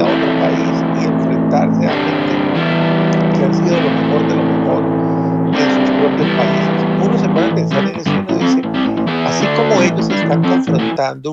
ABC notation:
X:1
M:4/4
L:1/16
Q:1/4=131
K:Am
V:1 name="Overdriven electric guitar" clef=bass
[A,,E,A,CE]16 | [G,,D,G,CD]6 [E,G,B,E]8- [E,G,B,E]2 | [A,,E,A,CE]16 | [G,,D,G,CD]6 [E,G,B,E]8- [E,G,B,E]2 |
[A,,E,] [A,,E,]2 [C,G,] z2 [G,,D,] z [A,,E,] [F,C] z [A,,E,] [C,G,] [A,,E,] [A,,E,] [E,B,E]- | [E,B,E]2 [D,A,D]3 [C,G,] [A,,E,] [A,,E,] [G,D] [A,,E,] [A,,E,] [F,C] z [A,,E,] [A,,E,] z |]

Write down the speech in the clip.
a otro país y enfrentarse a gente que han sido lo mejor de lo mejor en sus propios países. Uno se pone a pensar en eso y uno dice, así como ellos están confrontando